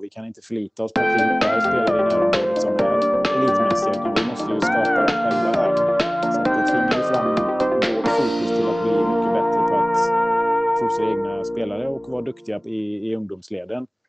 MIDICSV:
0, 0, Header, 1, 7, 480
1, 0, Start_track
1, 0, Key_signature, -2, "major"
1, 0, Tempo, 458015
1, 1004, Time_signature, 4, 2, 24, 8
1, 13802, End_track
2, 0, Start_track
2, 0, Title_t, "Analog synth lead"
2, 0, Program_c, 0, 81
2, 1007, Note_on_c, 0, 79, 111
2, 1452, Note_off_c, 0, 79, 0
2, 1486, Note_on_c, 0, 77, 104
2, 1965, Note_on_c, 0, 74, 98
2, 1981, Note_off_c, 0, 77, 0
2, 2446, Note_on_c, 0, 72, 90
2, 2462, Note_off_c, 0, 74, 0
2, 2919, Note_off_c, 0, 72, 0
2, 2925, Note_on_c, 0, 74, 96
2, 3371, Note_off_c, 0, 74, 0
2, 3406, Note_on_c, 0, 74, 83
2, 4083, Note_off_c, 0, 74, 0
2, 4844, Note_on_c, 0, 79, 112
2, 5211, Note_off_c, 0, 79, 0
2, 5211, Note_on_c, 0, 77, 112
2, 5326, Note_off_c, 0, 77, 0
2, 5326, Note_on_c, 0, 77, 106
2, 5806, Note_on_c, 0, 74, 94
2, 5821, Note_off_c, 0, 77, 0
2, 6285, Note_on_c, 0, 77, 99
2, 6301, Note_off_c, 0, 74, 0
2, 6760, Note_off_c, 0, 77, 0
2, 6766, Note_on_c, 0, 79, 105
2, 7247, Note_on_c, 0, 75, 86
2, 7263, Note_off_c, 0, 79, 0
2, 7966, Note_off_c, 0, 75, 0
2, 8443, Note_on_c, 0, 70, 102
2, 12820, Note_off_c, 0, 70, 0
2, 13802, End_track
3, 0, Start_track
3, 0, Title_t, "Synth arpeggio sound"
3, 0, Program_c, 1, 84
3, 1004, Note_on_c, 1, 60, 94
3, 1163, Note_off_c, 1, 60, 0
3, 1243, Note_on_c, 1, 62, 78
3, 1323, Note_off_c, 1, 62, 0
3, 1364, Note_on_c, 1, 60, 76
3, 1444, Note_off_c, 1, 60, 0
3, 1484, Note_on_c, 1, 69, 85
3, 1644, Note_off_c, 1, 69, 0
3, 1725, Note_on_c, 1, 67, 80
3, 1804, Note_off_c, 1, 67, 0
3, 1845, Note_on_c, 1, 65, 74
3, 1925, Note_off_c, 1, 65, 0
3, 1965, Note_on_c, 1, 65, 86
3, 2044, Note_off_c, 1, 65, 0
3, 2085, Note_on_c, 1, 67, 77
3, 2245, Note_off_c, 1, 67, 0
3, 2324, Note_on_c, 1, 65, 75
3, 2404, Note_off_c, 1, 65, 0
3, 2444, Note_on_c, 1, 65, 79
3, 2603, Note_off_c, 1, 65, 0
3, 2684, Note_on_c, 1, 63, 78
3, 2764, Note_off_c, 1, 63, 0
3, 2805, Note_on_c, 1, 63, 76
3, 2884, Note_off_c, 1, 63, 0
3, 2925, Note_on_c, 1, 60, 94
3, 3084, Note_off_c, 1, 60, 0
3, 3164, Note_on_c, 1, 62, 78
3, 3244, Note_off_c, 1, 62, 0
3, 3285, Note_on_c, 1, 60, 75
3, 3364, Note_off_c, 1, 60, 0
3, 3405, Note_on_c, 1, 69, 85
3, 3565, Note_off_c, 1, 69, 0
3, 3646, Note_on_c, 1, 67, 81
3, 3725, Note_off_c, 1, 67, 0
3, 3765, Note_on_c, 1, 65, 73
3, 3845, Note_off_c, 1, 65, 0
3, 3886, Note_on_c, 1, 65, 88
3, 3965, Note_off_c, 1, 65, 0
3, 4006, Note_on_c, 1, 67, 75
3, 4165, Note_off_c, 1, 67, 0
3, 4246, Note_on_c, 1, 65, 77
3, 4325, Note_off_c, 1, 65, 0
3, 4366, Note_on_c, 1, 65, 83
3, 4525, Note_off_c, 1, 65, 0
3, 4607, Note_on_c, 1, 63, 81
3, 4686, Note_off_c, 1, 63, 0
3, 4725, Note_on_c, 1, 63, 75
3, 4804, Note_off_c, 1, 63, 0
3, 4846, Note_on_c, 1, 60, 91
3, 5005, Note_off_c, 1, 60, 0
3, 5085, Note_on_c, 1, 62, 81
3, 5165, Note_off_c, 1, 62, 0
3, 5204, Note_on_c, 1, 60, 76
3, 5284, Note_off_c, 1, 60, 0
3, 5324, Note_on_c, 1, 69, 86
3, 5483, Note_off_c, 1, 69, 0
3, 5563, Note_on_c, 1, 67, 84
3, 5643, Note_off_c, 1, 67, 0
3, 5685, Note_on_c, 1, 65, 73
3, 5764, Note_off_c, 1, 65, 0
3, 5805, Note_on_c, 1, 65, 90
3, 5884, Note_off_c, 1, 65, 0
3, 5924, Note_on_c, 1, 67, 76
3, 6083, Note_off_c, 1, 67, 0
3, 6165, Note_on_c, 1, 65, 78
3, 6245, Note_off_c, 1, 65, 0
3, 6284, Note_on_c, 1, 65, 81
3, 6444, Note_off_c, 1, 65, 0
3, 6524, Note_on_c, 1, 62, 81
3, 6604, Note_off_c, 1, 62, 0
3, 6645, Note_on_c, 1, 62, 75
3, 6724, Note_off_c, 1, 62, 0
3, 6763, Note_on_c, 1, 60, 97
3, 6923, Note_off_c, 1, 60, 0
3, 7003, Note_on_c, 1, 62, 82
3, 7083, Note_off_c, 1, 62, 0
3, 7123, Note_on_c, 1, 60, 74
3, 7203, Note_off_c, 1, 60, 0
3, 7243, Note_on_c, 1, 69, 84
3, 7403, Note_off_c, 1, 69, 0
3, 7484, Note_on_c, 1, 67, 81
3, 7564, Note_off_c, 1, 67, 0
3, 7604, Note_on_c, 1, 65, 75
3, 7684, Note_off_c, 1, 65, 0
3, 7724, Note_on_c, 1, 65, 89
3, 7804, Note_off_c, 1, 65, 0
3, 7845, Note_on_c, 1, 67, 76
3, 8004, Note_off_c, 1, 67, 0
3, 8085, Note_on_c, 1, 65, 75
3, 8164, Note_off_c, 1, 65, 0
3, 8205, Note_on_c, 1, 65, 80
3, 8365, Note_off_c, 1, 65, 0
3, 8445, Note_on_c, 1, 58, 73
3, 8487, Note_on_c, 1, 62, 74
3, 8528, Note_on_c, 1, 65, 71
3, 8571, Note_on_c, 1, 70, 74
3, 12822, Note_off_c, 1, 58, 0
3, 12864, Note_off_c, 1, 62, 0
3, 12906, Note_off_c, 1, 65, 0
3, 12948, Note_off_c, 1, 70, 0
3, 13802, End_track
4, 0, Start_track
4, 0, Title_t, "Synth keys"
4, 0, Program_c, 2, 88
4, 1005, Note_on_c, 2, 57, 67
4, 1005, Note_on_c, 2, 60, 57
4, 1005, Note_on_c, 2, 65, 60
4, 1005, Note_on_c, 2, 69, 70
4, 2886, Note_off_c, 2, 57, 0
4, 2886, Note_off_c, 2, 60, 0
4, 2886, Note_off_c, 2, 65, 0
4, 2886, Note_off_c, 2, 69, 0
4, 2924, Note_on_c, 2, 58, 65
4, 2924, Note_on_c, 2, 62, 59
4, 2925, Note_on_c, 2, 67, 60
4, 2925, Note_on_c, 2, 70, 72
4, 4805, Note_off_c, 2, 62, 0
4, 4806, Note_off_c, 2, 58, 0
4, 4806, Note_off_c, 2, 67, 0
4, 4806, Note_off_c, 2, 70, 0
4, 4844, Note_on_c, 2, 62, 59
4, 4844, Note_on_c, 2, 65, 61
4, 4844, Note_on_c, 2, 70, 74
4, 4845, Note_on_c, 2, 58, 66
4, 6490, Note_off_c, 2, 70, 0
4, 6491, Note_off_c, 2, 58, 0
4, 6491, Note_off_c, 2, 62, 0
4, 6491, Note_off_c, 2, 65, 0
4, 6525, Note_on_c, 2, 58, 52
4, 6525, Note_on_c, 2, 62, 45
4, 6525, Note_on_c, 2, 65, 47
4, 6525, Note_on_c, 2, 70, 56
4, 6764, Note_off_c, 2, 58, 0
4, 6764, Note_off_c, 2, 62, 0
4, 6764, Note_off_c, 2, 65, 0
4, 6764, Note_off_c, 2, 70, 0
4, 6765, Note_on_c, 2, 60, 67
4, 6765, Note_on_c, 2, 63, 63
4, 6765, Note_on_c, 2, 67, 59
4, 6765, Note_on_c, 2, 72, 75
4, 7940, Note_off_c, 2, 60, 0
4, 7940, Note_off_c, 2, 63, 0
4, 7940, Note_off_c, 2, 67, 0
4, 7941, Note_off_c, 2, 72, 0
4, 7964, Note_on_c, 2, 67, 57
4, 7965, Note_on_c, 2, 60, 64
4, 7965, Note_on_c, 2, 63, 56
4, 7965, Note_on_c, 2, 72, 72
4, 8423, Note_on_c, 2, 58, 88
4, 8437, Note_on_c, 2, 62, 77
4, 8444, Note_off_c, 2, 60, 0
4, 8444, Note_off_c, 2, 63, 0
4, 8444, Note_off_c, 2, 67, 0
4, 8444, Note_off_c, 2, 72, 0
4, 8451, Note_on_c, 2, 65, 78
4, 8465, Note_on_c, 2, 70, 94
4, 12800, Note_off_c, 2, 58, 0
4, 12814, Note_off_c, 2, 62, 0
4, 12829, Note_off_c, 2, 65, 0
4, 12842, Note_off_c, 2, 70, 0
4, 13802, End_track
5, 0, Start_track
5, 0, Title_t, "Analog synth pad"
5, 0, Program_c, 3, 89
5, 1002, Note_on_c, 3, 48, 79
5, 1002, Note_on_c, 3, 53, 70
5, 1002, Note_on_c, 3, 57, 74
5, 1003, Note_on_c, 3, 65, 88
5, 2904, Note_off_c, 3, 48, 0
5, 2904, Note_off_c, 3, 53, 0
5, 2904, Note_off_c, 3, 57, 0
5, 2904, Note_off_c, 3, 65, 0
5, 2924, Note_on_c, 3, 50, 79
5, 2924, Note_on_c, 3, 58, 72
5, 2925, Note_on_c, 3, 55, 74
5, 2925, Note_on_c, 3, 67, 89
5, 4825, Note_off_c, 3, 55, 0
5, 4825, Note_off_c, 3, 67, 0
5, 4845, Note_on_c, 3, 53, 73
5, 4845, Note_on_c, 3, 65, 91
5, 6725, Note_off_c, 3, 58, 0
5, 6726, Note_off_c, 3, 50, 0
5, 6745, Note_off_c, 3, 53, 0
5, 6745, Note_off_c, 3, 65, 0
5, 6766, Note_on_c, 3, 51, 82
5, 6766, Note_on_c, 3, 55, 74
5, 6766, Note_on_c, 3, 60, 71
5, 6767, Note_on_c, 3, 67, 92
5, 8428, Note_off_c, 3, 51, 0
5, 8428, Note_off_c, 3, 55, 0
5, 8428, Note_off_c, 3, 60, 0
5, 8428, Note_off_c, 3, 67, 0
5, 8446, Note_on_c, 3, 50, 76
5, 8446, Note_on_c, 3, 53, 70
5, 8446, Note_on_c, 3, 58, 70
5, 8446, Note_on_c, 3, 65, 87
5, 12823, Note_off_c, 3, 50, 0
5, 12823, Note_off_c, 3, 53, 0
5, 12823, Note_off_c, 3, 58, 0
5, 12824, Note_off_c, 3, 65, 0
5, 13802, End_track
6, 0, Start_track
6, 0, Title_t, "Analog synth bass"
6, 0, Program_c, 4, 38
6, 1003, Note_on_c, 4, 29, 108
6, 1113, Note_off_c, 4, 29, 0
6, 1122, Note_on_c, 4, 29, 97
6, 1232, Note_off_c, 4, 29, 0
6, 1362, Note_on_c, 4, 29, 93
6, 1472, Note_off_c, 4, 29, 0
6, 1485, Note_on_c, 4, 29, 97
6, 1594, Note_off_c, 4, 29, 0
6, 1723, Note_on_c, 4, 41, 109
6, 1833, Note_off_c, 4, 41, 0
6, 1965, Note_on_c, 4, 29, 106
6, 2074, Note_off_c, 4, 29, 0
6, 2204, Note_on_c, 4, 41, 103
6, 2313, Note_off_c, 4, 41, 0
6, 2446, Note_on_c, 4, 29, 91
6, 2555, Note_off_c, 4, 29, 0
6, 2684, Note_on_c, 4, 29, 100
6, 2793, Note_off_c, 4, 29, 0
6, 2924, Note_on_c, 4, 31, 108
6, 3033, Note_off_c, 4, 31, 0
6, 3045, Note_on_c, 4, 31, 99
6, 3154, Note_off_c, 4, 31, 0
6, 3286, Note_on_c, 4, 31, 99
6, 3394, Note_off_c, 4, 31, 0
6, 3405, Note_on_c, 4, 31, 102
6, 3514, Note_off_c, 4, 31, 0
6, 3645, Note_on_c, 4, 43, 98
6, 3754, Note_off_c, 4, 43, 0
6, 3886, Note_on_c, 4, 31, 104
6, 3994, Note_off_c, 4, 31, 0
6, 4123, Note_on_c, 4, 31, 91
6, 4233, Note_off_c, 4, 31, 0
6, 4244, Note_on_c, 4, 31, 96
6, 4353, Note_off_c, 4, 31, 0
6, 4367, Note_on_c, 4, 34, 96
6, 4475, Note_off_c, 4, 34, 0
6, 4603, Note_on_c, 4, 33, 92
6, 4713, Note_off_c, 4, 33, 0
6, 4844, Note_on_c, 4, 34, 100
6, 4953, Note_off_c, 4, 34, 0
6, 4963, Note_on_c, 4, 34, 98
6, 5073, Note_off_c, 4, 34, 0
6, 5204, Note_on_c, 4, 34, 102
6, 5313, Note_off_c, 4, 34, 0
6, 5326, Note_on_c, 4, 34, 101
6, 5434, Note_off_c, 4, 34, 0
6, 5562, Note_on_c, 4, 46, 104
6, 5672, Note_off_c, 4, 46, 0
6, 5806, Note_on_c, 4, 34, 112
6, 5914, Note_off_c, 4, 34, 0
6, 6043, Note_on_c, 4, 46, 86
6, 6153, Note_off_c, 4, 46, 0
6, 6286, Note_on_c, 4, 34, 103
6, 6394, Note_off_c, 4, 34, 0
6, 6524, Note_on_c, 4, 34, 102
6, 6633, Note_off_c, 4, 34, 0
6, 6763, Note_on_c, 4, 36, 110
6, 6873, Note_off_c, 4, 36, 0
6, 6884, Note_on_c, 4, 36, 99
6, 6993, Note_off_c, 4, 36, 0
6, 7124, Note_on_c, 4, 36, 97
6, 7233, Note_off_c, 4, 36, 0
6, 7246, Note_on_c, 4, 36, 105
6, 7355, Note_off_c, 4, 36, 0
6, 7483, Note_on_c, 4, 48, 101
6, 7593, Note_off_c, 4, 48, 0
6, 7726, Note_on_c, 4, 36, 111
6, 7834, Note_off_c, 4, 36, 0
6, 7965, Note_on_c, 4, 36, 97
6, 8074, Note_off_c, 4, 36, 0
6, 8086, Note_on_c, 4, 36, 96
6, 8194, Note_off_c, 4, 36, 0
6, 8207, Note_on_c, 4, 39, 93
6, 8315, Note_off_c, 4, 39, 0
6, 8444, Note_on_c, 4, 34, 103
6, 12822, Note_off_c, 4, 34, 0
6, 13802, End_track
7, 0, Start_track
7, 0, Title_t, "Drums"
7, 1003, Note_on_c, 9, 36, 109
7, 1004, Note_on_c, 9, 42, 68
7, 1108, Note_off_c, 9, 36, 0
7, 1108, Note_off_c, 9, 42, 0
7, 1241, Note_on_c, 9, 42, 76
7, 1346, Note_off_c, 9, 42, 0
7, 1482, Note_on_c, 9, 38, 114
7, 1485, Note_on_c, 9, 36, 113
7, 1485, Note_on_c, 9, 42, 83
7, 1587, Note_off_c, 9, 38, 0
7, 1589, Note_off_c, 9, 36, 0
7, 1590, Note_off_c, 9, 42, 0
7, 1721, Note_on_c, 9, 42, 76
7, 1826, Note_off_c, 9, 42, 0
7, 1961, Note_on_c, 9, 42, 70
7, 1965, Note_on_c, 9, 36, 113
7, 2066, Note_off_c, 9, 42, 0
7, 2070, Note_off_c, 9, 36, 0
7, 2204, Note_on_c, 9, 42, 65
7, 2309, Note_off_c, 9, 42, 0
7, 2443, Note_on_c, 9, 38, 118
7, 2443, Note_on_c, 9, 42, 66
7, 2446, Note_on_c, 9, 36, 114
7, 2547, Note_off_c, 9, 38, 0
7, 2547, Note_off_c, 9, 42, 0
7, 2551, Note_off_c, 9, 36, 0
7, 2684, Note_on_c, 9, 42, 73
7, 2789, Note_off_c, 9, 42, 0
7, 2922, Note_on_c, 9, 42, 66
7, 2924, Note_on_c, 9, 36, 111
7, 3027, Note_off_c, 9, 42, 0
7, 3028, Note_off_c, 9, 36, 0
7, 3162, Note_on_c, 9, 42, 76
7, 3267, Note_off_c, 9, 42, 0
7, 3403, Note_on_c, 9, 38, 116
7, 3405, Note_on_c, 9, 36, 118
7, 3406, Note_on_c, 9, 42, 81
7, 3508, Note_off_c, 9, 38, 0
7, 3510, Note_off_c, 9, 36, 0
7, 3511, Note_off_c, 9, 42, 0
7, 3643, Note_on_c, 9, 42, 78
7, 3748, Note_off_c, 9, 42, 0
7, 3882, Note_on_c, 9, 42, 71
7, 3886, Note_on_c, 9, 36, 114
7, 3987, Note_off_c, 9, 42, 0
7, 3991, Note_off_c, 9, 36, 0
7, 4124, Note_on_c, 9, 42, 65
7, 4229, Note_off_c, 9, 42, 0
7, 4364, Note_on_c, 9, 38, 118
7, 4364, Note_on_c, 9, 42, 67
7, 4367, Note_on_c, 9, 36, 118
7, 4469, Note_off_c, 9, 38, 0
7, 4469, Note_off_c, 9, 42, 0
7, 4472, Note_off_c, 9, 36, 0
7, 4605, Note_on_c, 9, 42, 76
7, 4710, Note_off_c, 9, 42, 0
7, 4844, Note_on_c, 9, 36, 115
7, 4844, Note_on_c, 9, 42, 68
7, 4949, Note_off_c, 9, 36, 0
7, 4949, Note_off_c, 9, 42, 0
7, 5083, Note_on_c, 9, 42, 76
7, 5188, Note_off_c, 9, 42, 0
7, 5324, Note_on_c, 9, 38, 117
7, 5326, Note_on_c, 9, 36, 118
7, 5327, Note_on_c, 9, 42, 81
7, 5429, Note_off_c, 9, 38, 0
7, 5431, Note_off_c, 9, 36, 0
7, 5432, Note_off_c, 9, 42, 0
7, 5564, Note_on_c, 9, 46, 55
7, 5668, Note_off_c, 9, 46, 0
7, 5803, Note_on_c, 9, 42, 70
7, 5806, Note_on_c, 9, 36, 118
7, 5908, Note_off_c, 9, 42, 0
7, 5911, Note_off_c, 9, 36, 0
7, 6045, Note_on_c, 9, 42, 66
7, 6149, Note_off_c, 9, 42, 0
7, 6284, Note_on_c, 9, 38, 122
7, 6284, Note_on_c, 9, 42, 67
7, 6286, Note_on_c, 9, 36, 115
7, 6389, Note_off_c, 9, 38, 0
7, 6389, Note_off_c, 9, 42, 0
7, 6391, Note_off_c, 9, 36, 0
7, 6525, Note_on_c, 9, 42, 78
7, 6630, Note_off_c, 9, 42, 0
7, 6763, Note_on_c, 9, 42, 66
7, 6764, Note_on_c, 9, 36, 108
7, 6868, Note_off_c, 9, 36, 0
7, 6868, Note_off_c, 9, 42, 0
7, 7003, Note_on_c, 9, 42, 77
7, 7108, Note_off_c, 9, 42, 0
7, 7244, Note_on_c, 9, 38, 118
7, 7246, Note_on_c, 9, 36, 118
7, 7247, Note_on_c, 9, 42, 83
7, 7349, Note_off_c, 9, 38, 0
7, 7350, Note_off_c, 9, 36, 0
7, 7352, Note_off_c, 9, 42, 0
7, 7484, Note_on_c, 9, 42, 79
7, 7589, Note_off_c, 9, 42, 0
7, 7723, Note_on_c, 9, 42, 72
7, 7726, Note_on_c, 9, 36, 117
7, 7828, Note_off_c, 9, 42, 0
7, 7831, Note_off_c, 9, 36, 0
7, 7964, Note_on_c, 9, 42, 68
7, 8069, Note_off_c, 9, 42, 0
7, 8204, Note_on_c, 9, 38, 120
7, 8204, Note_on_c, 9, 39, 101
7, 8204, Note_on_c, 9, 42, 72
7, 8207, Note_on_c, 9, 36, 118
7, 8309, Note_off_c, 9, 38, 0
7, 8309, Note_off_c, 9, 39, 0
7, 8309, Note_off_c, 9, 42, 0
7, 8311, Note_off_c, 9, 36, 0
7, 8444, Note_on_c, 9, 36, 112
7, 8444, Note_on_c, 9, 49, 94
7, 8549, Note_off_c, 9, 36, 0
7, 8549, Note_off_c, 9, 49, 0
7, 13802, End_track
0, 0, End_of_file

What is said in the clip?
Vi kan inte förlita oss på att vi hittar spelare i närområdet som är elitmässiga, utan vi måste ju skapa dem själva här. Så att det tvingar ju fram vårt fokus till att bli mycket bättre på att fostra egna spelare och vara duktiga i, i ungdomsleden.